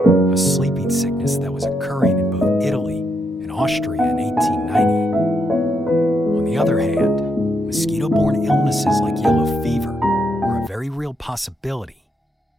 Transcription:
0.04 F#2 C#4 A#4
0.45 C#3
0.85 A#3
1.23 C#3
1.62 C#5
2.02 F#2 C#5
2.41 G#2 B4 D#5
2.82 D#3
3.58 D#3 E5
3.99 B3 F#5
4.37 D#3 G#5
4.75 G#2 B4 F#5
5.13 E3 E5
5.50 B3 C#5
5.87 E3 B4
6.26 G#3
6.60 E3 C#5
6.97 C#2 G#4 D#5
7.37 G#2
7.74 E3
8.11 G#2 E5
8.50 C#3 F#5
8.86 G#2 G#5
9.25 D#2 A#4 G5
9.64 A#2
10.02 G3 A#5
10.42 A#2 G5

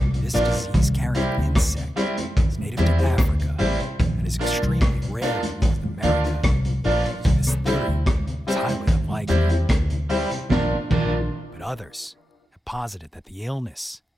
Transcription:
Already playing: C2
0.14 A#2 F3, closed hi-hat
0.33 A#1 A#3 D4 F4 A#4 D5, open hi-hat
0.55 A#2 F3, closed hi-hat
0.74 C2, kick, closed hi-hat, low conga
0.96 C3
1.15 G3 C4 E4 G4 C5, closed hi-hat
1.36 D2 C3
1.55 kick, cross-stick, closed hi-hat, high conga
1.76 C3, closed hi-hat
1.96 G3 C4 E4 G4 C5, closed hi-hat
2.17 C4 E4, closed hi-hat, high conga
2.37 kick, closed hi-hat, low conga
2.58 C3, high conga
2.77 E2 G3 C4 E4 G4 C5, closed hi-hat, low conga
2.99 C4 E4 G4 C5, closed hi-hat
3.18 D2, kick, cross-stick, closed hi-hat, high conga
3.39 C3, closed hi-hat
3.59 A1 G3 C4 E4 G4 C5, open hi-hat
3.80 C3, closed hi-hat
3.99 A#1, kick, closed hi-hat, low conga
4.22 A#2 F3
4.40 A#3 D4 F4 A#4 D5, closed hi-hat
4.62 C2 A#2 F3
4.81 kick, cross-stick, closed hi-hat, high conga
5.02 A#2 F3, closed hi-hat
5.21 A#3 D4 F4 A#4 D5, closed hi-hat
5.43 D4 F4, closed hi-hat, high conga
5.62 kick, closed hi-hat, low conga
5.84 A#2 F3, high conga
6.02 D2 A#3 D4 F4 A#4 D5, closed hi-hat, low conga
6.24 D4 F4, muted clean electric guitar stroke, closed hi-hat
6.43 C2, kick, cross-stick, closed hi-hat, high conga
6.65 A#2 F3, closed hi-hat
6.84 A#1 A#3 D4 F4 A#4 D5, open hi-hat
7.06 A#2 F3, closed hi-hat
7.25 C2, kick, closed hi-hat, low conga
7.47 C3, cross-stick
7.65 G3 C4 E4 G4 C5, closed hi-hat
7.87 D2 C3
8.06 kick, cross-stick, closed hi-hat, high conga
8.27 C3, closed hi-hat
8.47 G3 C4 E4 G4 C5, closed hi-hat
8.68 C4 E4, closed hi-hat, high conga
8.87 kick, closed hi-hat, low conga
9.09 C3, high conga
9.27 E2 G3 C4 E4 G4 C5, closed hi-hat, low conga
9.49 C4 E4 G4 C5, closed hi-hat
9.69 D2, kick, cross-stick, closed hi-hat, high conga
9.90 C3, closed hi-hat
10.09 G3 C4 E4 G4 C5, open hi-hat
10.31 C3, closed hi-hat
10.49 A#1 A#3 D4 F4 A#4 D5, kick, snare, low conga
10.90 A#1 A#3 D4 F4 A#4 D5, kick, crash, low conga

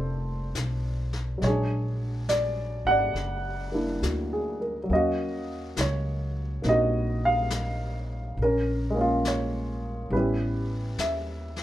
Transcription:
Already playing: F1 F3 A3 A#3 C4 D4 A4 C5 D5
0.55 B1, snare, hi-hat pedal
1.13 snare
1.38 A#1 F#3 G#3, brush sweep, snare
1.44 G#4 C#5
1.49 D4
2.29 D5, snare, hi-hat pedal
2.85 G#1 F#5
2.91 D5
3.14 F#1, brush sweep, snare
3.72 A#3 D4 E4
4.02 D2 F#4, snare, hi-hat pedal
4.33 G#4
4.61 A#4
4.84 F#3
4.88 D#2 A#3 C#4, brush sweep
4.93 F#4 D#5 F5
5.77 C#2, snare, hi-hat pedal
5.81 C#5
6.62 A#1 A#3 C4 D#4, brush sweep, snare
6.69 F#4 D#5
7.25 F5
7.50 snare, hi-hat pedal
8.37 A#1, brush sweep
8.42 C#4 A#4
8.90 G#3
8.94 A#3 C#4
9.01 F4
9.25 C#5, snare, hi-hat pedal
10.10 A1 G3 B3 B4, brush sweep
10.14 C#4 E4 G4
10.98 D#2 E5, snare, hi-hat pedal
11.56 snare

